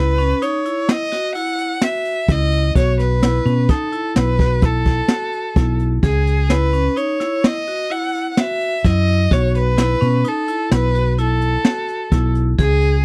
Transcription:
Already playing: fingered electric bass C#2, vibraphone E4, violin B4
0.18 vibraphone C#4, closed hi-hat
0.42 vibraphone D#4, violin C#5, closed hi-hat
0.65 vibraphone E4, closed hi-hat
0.89 violin D#5, snare, closed hi-hat
1.12 vibraphone F#4, snare, closed hi-hat
1.35 vibraphone E4, violin F#5, closed hi-hat
1.58 closed hi-hat
1.82 vibraphone F#4, violin E5, snare, closed hi-hat
2.05 closed hi-hat
2.28 fingered electric bass C#2, vibraphone E4, violin D#5, kick, closed hi-hat
2.51 closed hi-hat
2.75 fingered electric bass B1, vibraphone F#4, violin C#5, kick, closed hi-hat
2.99 violin B4, snare, closed hi-hat
3.23 vibraphone E4, snare, closed hi-hat
3.46 fingered electric bass B2, vibraphone C#4, closed hi-hat
3.69 vibraphone D#4, violin A4, kick, closed hi-hat
3.92 vibraphone E4, closed hi-hat
4.16 fingered electric bass B1, violin B4, snare, closed hi-hat
4.39 vibraphone F#4, kick, closed hi-hat
4.62 vibraphone E4, violin A4, kick, closed hi-hat
4.85 kick, closed hi-hat
5.08 vibraphone F#4, snare, closed hi-hat
5.33 closed hi-hat
5.56 fingered electric bass B1, vibraphone E4, kick, closed hi-hat
5.79 closed hi-hat
6.03 fingered electric bass C#2, vibraphone G#4, violin G#4, kick, closed hi-hat
6.27 closed hi-hat
6.50 vibraphone E4, violin B4, snare, closed hi-hat
6.73 vibraphone C#4, closed hi-hat
6.96 vibraphone D#4, violin C#5, closed hi-hat
7.20 vibraphone E4, snare, closed hi-hat
7.44 violin D#5, snare, closed hi-hat
7.67 vibraphone F#4, closed hi-hat
7.90 vibraphone E4, violin F#5, closed hi-hat
8.15 closed hi-hat
8.32 violin F#5
8.37 vibraphone F#4, violin E5, snare, closed hi-hat
8.61 closed hi-hat
8.85 fingered electric bass F#2, vibraphone E4, violin D#5, kick, closed hi-hat
9.08 closed hi-hat
9.31 fingered electric bass B1, vibraphone F#4, violin C#5, kick, closed hi-hat
9.55 violin B4, closed hi-hat
9.78 vibraphone E4, snare, closed hi-hat
10.01 fingered electric bass B2, vibraphone C#4, closed hi-hat
10.24 vibraphone D#4, violin A4, closed hi-hat
10.48 vibraphone E4, closed hi-hat
10.71 fingered electric bass B1, violin B4, snare, closed hi-hat
10.95 vibraphone F#4, closed hi-hat
11.18 vibraphone E4, violin A4, closed hi-hat
11.41 closed hi-hat
11.65 vibraphone F#4, snare, closed hi-hat
11.88 closed hi-hat
12.12 fingered electric bass B1, vibraphone E4, kick, closed hi-hat
12.35 closed hi-hat
12.58 fingered electric bass C#2, vibraphone G#4, violin G#4, kick, closed hi-hat
12.82 closed hi-hat

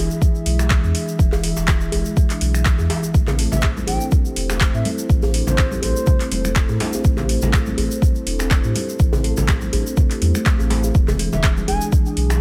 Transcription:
Already playing: analog synth pad E4 G#4 E5
0.10 shaker
0.22 kick, shaker
0.35 shaker
0.46 sub bass B1, marimba G#3, open hi-hat
0.59 marimba G#3, finger snap, djembe slap, shaker
0.70 marimba E3, finger snap, kick, clap, shaker
0.83 sub bass E2, marimba D4, shaker
0.95 open hi-hat
1.08 marimba E3, shaker
1.19 sub bass E1, marimba E3, kick, shaker
1.32 clap, djembe tone, djembe bass, shaker
1.43 marimba E3, open hi-hat, djembe tone
1.56 sub bass E1, djembe slap, shaker
1.68 finger snap, kick, clap, djembe tone, shaker
1.81 shaker
1.92 sub bass E1, marimba G#3, open hi-hat, djembe bass
2.05 marimba G#3, shaker
2.17 marimba E3, kick, shaker
2.30 marimba D4, clap, open hi-hat, shaker
2.41 sub bass B1, open hi-hat
2.54 marimba E3, finger snap, shaker
2.65 finger snap, kick, clap, shaker
2.78 sub bass E2, djembe tone, shaker
2.90 marimba E3, open hi-hat, djembe slap
3.03 djembe tone, shaker
3.14 sub bass A1, analog synth pad A3 E4 A4 C5, kick, shaker
3.27 marimba C4, clap, muted conga, djembe tone, low conga, djembe bass, shaker
3.39 marimba A3, open hi-hat
3.51 sub bass A1, bansuri E5, djembe slap, high conga, low conga, shaker
3.61 finger snap, kick, clap, muted conga, djembe tone, shaker
3.77 high conga, shaker
3.87 sub bass A1, marimba D4, bansuri G5, open hi-hat, djembe bass
4.00 marimba C4, shaker
4.11 marimba A3, kick, muted conga, high conga, shaker
4.25 marimba G4, shaker
4.36 sub bass E1, open hi-hat
4.50 marimba A3, finger snap, djembe slap, muted conga, shaker
4.61 finger snap, kick, clap, shaker
4.74 sub bass A2, marimba C4, bansuri E5, shaker
4.85 marimba A3, open hi-hat, muted conga, high conga
4.98 shaker
5.10 sub bass A1, kick, shaker
5.22 muted conga, djembe tone, djembe bass, shaker
5.33 marimba D4, open hi-hat, djembe tone
5.47 sub bass A1, marimba C4, bansuri C5, djembe slap, high conga, low conga, shaker
5.58 finger snap, kick, clap, djembe tone, shaker
5.71 marimba G4, high conga, shaker
5.82 sub bass A1, bansuri C5, open hi-hat, djembe bass
5.96 marimba A3, shaker
6.06 kick, muted conga, high conga, low conga, shaker
6.20 marimba C4, clap, open hi-hat, shaker
6.32 sub bass E1, marimba A3, open hi-hat, high conga
6.45 finger snap, muted conga, high conga, shaker
6.56 finger snap, kick, clap, shaker
6.69 sub bass A2, djembe tone, shaker
6.80 marimba D4, open hi-hat, muted conga, djembe slap, high conga
6.93 marimba C4, djembe tone, shaker
7.04 sub bass A1, kick, shaker
7.17 marimba G4, clap, muted conga, djembe tone, djembe bass, low conga, shaker
7.29 open hi-hat
7.42 sub bass A1, marimba A3, djembe slap, high conga, low conga, shaker
7.53 marimba A3, finger snap, kick, clap, djembe tone, shaker
7.66 marimba C4, high conga, shaker
7.78 sub bass A1, marimba A3, open hi-hat, djembe bass
7.91 shaker
8.02 kick, muted conga, high conga, shaker
8.15 shaker
8.26 sub bass E1, marimba D4, open hi-hat
8.39 marimba C4, finger snap, djembe slap, muted conga, shaker
8.51 marimba A3, finger snap, kick, clap, shaker
8.64 sub bass A2, marimba G4, shaker
8.75 open hi-hat, muted conga, high conga
8.89 marimba A3, shaker
8.99 sub bass A1, marimba A3, kick, shaker
9.13 marimba C4, muted conga, djembe tone, djembe bass, low conga, shaker
9.24 marimba A3, open hi-hat, djembe tone
9.37 sub bass A1, djembe slap, high conga, low conga, shaker
9.48 finger snap, kick, clap, djembe tone, shaker
9.61 high conga, shaker
9.73 sub bass A1, marimba D4, open hi-hat, djembe bass
9.86 marimba C4, shaker
9.97 kick, muted conga, high conga, low conga, shaker
10.11 marimba G4, clap, open hi-hat, shaker
10.22 sub bass E2, open hi-hat, high conga
10.35 marimba A3, finger snap, muted conga, high conga, shaker
10.46 marimba A3, finger snap, kick, clap, shaker
10.59 sub bass A1, marimba C4, djembe tone, shaker
10.70 marimba A3, open hi-hat, djembe slap, muted conga, high conga
10.83 djembe tone, shaker
10.95 sub bass E1, marimba E3, analog synth pad D4 G#4, kick, shaker
11.08 marimba G#3, clap, muted conga, djembe tone, low conga, djembe bass, shaker
11.19 marimba E3, open hi-hat
11.32 sub bass E1, bansuri E5, djembe slap, high conga, low conga, shaker
11.43 finger snap, kick, clap, djembe tone, shaker
11.57 high conga, shaker
11.68 sub bass E1, marimba G#3, bansuri G#5, open hi-hat, djembe bass
11.81 marimba G#3, shaker
11.92 marimba E3, kick, muted conga, high conga, shaker
12.06 marimba D4, shaker
12.17 sub bass B1, open hi-hat
12.30 marimba E3, finger snap, djembe slap, muted conga, shaker

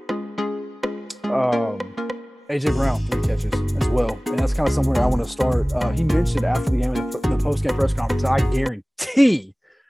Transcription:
0.09 synth pluck G#3 C#4 F4 G#4, cross-stick
0.38 synth pluck G#3 C#4 F4 G#4
0.83 synth pluck G#3 C#4 F4 G#4, cross-stick
1.24 synth pluck G#3 C#4 F4 G#4
1.52 synth pluck A#3 C#4 F4 A#4
1.80 cross-stick
1.97 synth pluck A#3 C#4 F4 A#4
2.10 cross-stick
2.66 fingered electric bass G#1, synth pluck B3 D#4 F#4 G#4, kick, crash, shaker
2.83 shaker
2.95 shaker
3.11 fingered electric bass G#1, synth pluck B3 D#4 F#4 G#4, cross-stick, shaker
3.23 kick, shaker
3.41 shaker
3.52 fingered electric bass F#1, synth pluck B3 D#4 F#4 G#4, cross-stick, shaker
3.68 shaker
3.81 synth pluck B3 D#4 F#4 G#4, kick, shaker
3.98 shaker
4.09 cross-stick, shaker
4.26 synth pluck B3 D#4 F#4 G#4, shaker
4.38 kick, cross-stick, shaker
4.54 shaker
4.66 fingered electric bass C#2, synth pluck G#3 C#4 F4 G#4, cross-stick, shaker
4.83 shaker
4.95 synth pluck G#3 C#4 F4 G#4, kick, shaker
5.12 shaker
5.24 shaker
5.40 fingered electric bass C#2, synth pluck G#3 C#4 F4 G#4, cross-stick, shaker
5.52 kick, shaker
5.69 shaker
5.81 fingered electric bass B1, synth pluck G#3 C#4 F4 G#4, cross-stick, shaker
5.97 shaker
6.09 fingered electric bass A#1, synth pluck A#3 C#4 F4 A#4, kick, shaker
6.26 shaker
6.37 cross-stick, shaker
6.54 synth pluck A#3 C#4 F4 A#4, shaker
6.67 kick, shaker
6.83 shaker
6.95 synth pluck A#3 C#4 F4 A#4, shaker
7.12 shaker
7.24 fingered electric bass G#1, synth pluck B3 D#4 F#4 G#4, kick, shaker
7.40 shaker
7.52 shaker
7.69 fingered electric bass G#1, synth pluck B3 D#4 F#4 G#4, cross-stick, shaker
7.80 kick, shaker
7.98 shaker
8.09 fingered electric bass F#1, synth pluck B3 D#4 F#4 G#4, cross-stick, shaker
8.26 shaker
8.38 synth pluck B3 D#4 F#4 G#4, kick, shaker
8.55 shaker

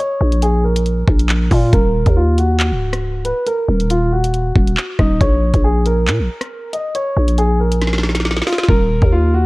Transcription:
0.00 grand piano C#5
0.21 808-style bass A#1
0.32 closed hi-hat
0.42 grand piano G#4, closed hi-hat
0.64 grand piano A#4
0.76 closed hi-hat
0.86 closed hi-hat
1.08 808-style bass A#1, kick
1.20 closed hi-hat
1.29 clap
1.51 808-style bass A#2, grand piano F4, kick, open hi-hat
1.73 808-style bass D#1, grand piano A#4, kick, closed hi-hat
2.06 808-style bass D#2, kick, closed hi-hat
2.16 grand piano F4
2.38 grand piano F#4, closed hi-hat
2.60 clap, closed hi-hat
2.71 808-style bass C#1
2.93 cross-stick, closed hi-hat
3.25 grand piano B4, closed hi-hat
3.47 grand piano A#4, closed hi-hat
3.68 808-style bass D#1
3.80 closed hi-hat
3.90 grand piano F4, closed hi-hat
4.12 grand piano F#4
4.24 closed hi-hat
4.34 closed hi-hat
4.55 808-style bass D#1, kick
4.67 closed hi-hat
4.77 clap
4.99 808-style bass D#1, grand piano D#4, kick, cross-stick
5.21 808-style bass A#1, grand piano C#5, kick, closed hi-hat
5.54 808-style bass A#1, kick, closed hi-hat
5.64 grand piano G#4
5.86 grand piano A#4, closed hi-hat
6.08 808-style bass A#2, clap, closed hi-hat
6.19 808-style bass A#1
6.41 cross-stick, closed hi-hat
6.73 grand piano D#5, closed hi-hat
6.95 grand piano C#5, closed hi-hat
7.16 808-style bass A#1
7.28 closed hi-hat
7.38 grand piano G#4, closed hi-hat
7.60 grand piano A#4
7.72 closed hi-hat
7.82 snare, closed hi-hat
7.87 snare
7.93 snare
7.98 snare
8.03 snare
8.09 snare
8.15 snare, closed hi-hat
8.20 snare
8.25 snare
8.31 snare
8.37 snare
8.42 snare
8.47 grand piano F4, snare, open hi-hat
8.53 snare
8.58 snare
8.63 snare
8.69 808-style bass D#1, grand piano A#4, kick
9.02 808-style bass D#2, kick
9.12 grand piano F4
9.34 grand piano F#4

